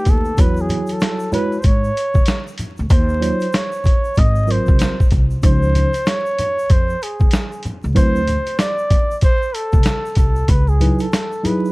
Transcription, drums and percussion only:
0.05 kick, closed hi-hat, low conga, shaker
0.25 shaker
0.37 kick, closed hi-hat, shaker
0.56 shaker
0.69 closed hi-hat, low conga, shaker
0.87 closed hi-hat, shaker
1.00 snare, closed hi-hat, shaker
1.19 shaker
1.32 closed hi-hat, low conga, shaker
1.52 shaker
1.63 kick, closed hi-hat, shaker
1.84 shaker
1.97 closed hi-hat, shaker
2.14 kick, high conga, shaker
2.26 snare, closed hi-hat, shaker
2.47 shaker
2.58 closed hi-hat, low conga, shaker
2.77 shaker
2.90 kick, closed hi-hat, shaker
3.09 shaker
3.22 closed hi-hat, shaker
3.40 closed hi-hat, shaker
3.53 snare, closed hi-hat, shaker
3.72 shaker
3.84 kick, closed hi-hat, low conga, shaker
4.04 shaker
4.14 kick, closed hi-hat, shaker
4.35 shaker
4.47 closed hi-hat, shaker
4.66 kick, high conga, shaker
4.79 snare, closed hi-hat, shaker
5.00 kick, shaker
5.11 kick, closed hi-hat, low conga, shaker
5.30 shaker
5.43 kick, closed hi-hat, shaker
5.62 shaker
5.75 closed hi-hat, low conga, shaker
5.94 closed hi-hat, shaker
6.06 snare, closed hi-hat, shaker
6.26 shaker
6.38 closed hi-hat, low conga, shaker
6.59 shaker
6.69 kick, closed hi-hat, shaker
6.90 shaker
7.02 closed hi-hat, shaker
7.20 kick, high conga, shaker
7.31 snare, closed hi-hat, shaker
7.52 shaker
7.63 closed hi-hat, low conga, shaker
7.83 shaker
7.96 kick, closed hi-hat, shaker
8.16 shaker
8.27 closed hi-hat, low conga, shaker
8.46 closed hi-hat, shaker
8.59 snare, closed hi-hat, shaker
8.78 shaker
8.90 kick, closed hi-hat, low conga, shaker
9.11 shaker
9.21 kick, closed hi-hat, shaker
9.42 shaker
9.54 closed hi-hat, shaker
9.73 kick, high conga, shaker
9.83 snare, closed hi-hat, shaker
10.06 shaker
10.15 kick, closed hi-hat, low conga, shaker
10.36 shaker
10.48 kick, closed hi-hat, shaker
10.68 shaker
10.81 closed hi-hat, low conga, shaker
10.99 closed hi-hat, shaker
11.13 snare, closed hi-hat, shaker
11.32 shaker
11.45 closed hi-hat, low conga, shaker
11.65 shaker

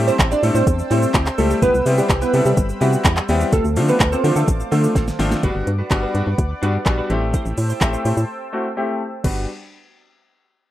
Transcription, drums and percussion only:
0.08 shaker
0.19 kick, clap, closed hi-hat, shaker
0.32 shaker
0.43 open hi-hat, shaker
0.55 shaker
0.67 kick, closed hi-hat, shaker
0.79 shaker
0.91 open hi-hat, shaker
1.02 shaker
1.14 kick, clap, closed hi-hat, shaker
1.26 clap, shaker
1.38 open hi-hat, shaker
1.50 shaker
1.62 kick, closed hi-hat, shaker
1.75 shaker
1.86 open hi-hat, shaker
1.98 shaker
2.09 kick, clap, closed hi-hat, shaker
2.22 shaker
2.34 open hi-hat, shaker
2.45 shaker
2.57 kick, closed hi-hat, shaker
2.69 shaker
2.81 open hi-hat, shaker
2.93 shaker
3.05 kick, clap, closed hi-hat, shaker
3.17 clap, shaker
3.29 open hi-hat, shaker
3.41 shaker
3.52 kick, closed hi-hat, shaker
3.65 shaker
3.76 open hi-hat, shaker
3.88 shaker
4.00 kick, clap, closed hi-hat, shaker
4.12 shaker
4.24 open hi-hat, shaker
4.36 shaker
4.48 kick, closed hi-hat, shaker
4.60 shaker
4.72 open hi-hat, shaker
4.84 shaker
4.95 kick, snare, closed hi-hat, shaker
5.08 snare, shaker
5.20 snare, open hi-hat, shaker
5.31 snare, shaker
5.43 kick, closed hi-hat
5.67 closed hi-hat
5.91 kick, clap, closed hi-hat
6.15 closed hi-hat
6.38 kick, closed hi-hat
6.63 closed hi-hat
6.86 kick, clap, closed hi-hat
7.10 closed hi-hat
7.34 kick, closed hi-hat, shaker
7.46 shaker
7.58 open hi-hat, shaker
7.70 shaker
7.81 kick, clap, closed hi-hat, shaker
7.94 shaker
8.05 open hi-hat, shaker
8.17 shaker
9.24 kick, crash

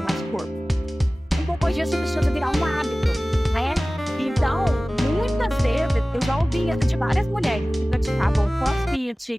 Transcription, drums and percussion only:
0.09 snare, closed hi-hat
0.39 closed hi-hat
0.70 kick, closed hi-hat
0.88 closed hi-hat
1.00 kick, closed hi-hat
1.31 snare, closed hi-hat
1.61 kick, snare, closed hi-hat
1.92 closed hi-hat
2.22 kick, closed hi-hat
2.54 snare, closed hi-hat
2.84 closed hi-hat
3.03 kick
3.15 closed hi-hat
3.33 kick, closed hi-hat
3.45 kick, closed hi-hat
3.76 snare, closed hi-hat
4.06 snare, closed hi-hat
4.36 kick, closed hi-hat
4.67 kick, closed hi-hat
4.98 snare, closed hi-hat
5.28 closed hi-hat
5.59 kick, closed hi-hat
5.77 closed hi-hat
5.90 kick, closed hi-hat
6.21 snare, closed hi-hat
6.40 kick
6.52 snare, closed hi-hat
6.82 kick, closed hi-hat
7.12 kick, closed hi-hat
7.43 snare, closed hi-hat
7.74 closed hi-hat
7.93 kick
8.05 closed hi-hat
8.23 kick
8.35 kick, closed hi-hat
8.66 snare, closed hi-hat

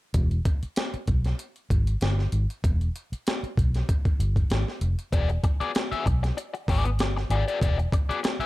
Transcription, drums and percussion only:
0.14 kick, closed hi-hat
0.31 closed hi-hat
0.45 kick, closed hi-hat
0.63 closed hi-hat
0.76 snare, closed hi-hat
0.94 closed hi-hat
1.07 kick, closed hi-hat
1.25 snare, closed hi-hat
1.39 closed hi-hat
1.56 closed hi-hat
1.70 kick, closed hi-hat
1.87 closed hi-hat
2.01 snare, closed hi-hat
2.19 snare
2.32 closed hi-hat
2.50 closed hi-hat
2.64 kick, closed hi-hat
2.81 closed hi-hat
2.96 closed hi-hat
3.13 closed hi-hat
3.27 snare, closed hi-hat
3.44 closed hi-hat
3.57 kick, closed hi-hat
3.75 snare, closed hi-hat
3.89 kick, closed hi-hat
4.05 kick, closed hi-hat
4.20 closed hi-hat
4.36 kick, closed hi-hat
4.50 snare, closed hi-hat
4.68 snare
4.81 closed hi-hat
4.99 closed hi-hat
5.13 kick, closed hi-hat
5.29 closed hi-hat
5.44 kick, closed hi-hat
5.61 closed hi-hat
5.75 snare, closed hi-hat
5.92 closed hi-hat
6.06 kick, closed hi-hat
6.24 snare, closed hi-hat
6.38 closed hi-hat
6.55 closed hi-hat
6.68 kick, open hi-hat
6.85 closed hi-hat
6.99 snare, closed hi-hat
7.17 snare
7.30 closed hi-hat
7.48 closed hi-hat
7.62 kick, closed hi-hat
7.79 closed hi-hat
7.92 kick, closed hi-hat
8.11 closed hi-hat
8.24 snare, closed hi-hat
8.41 closed hi-hat

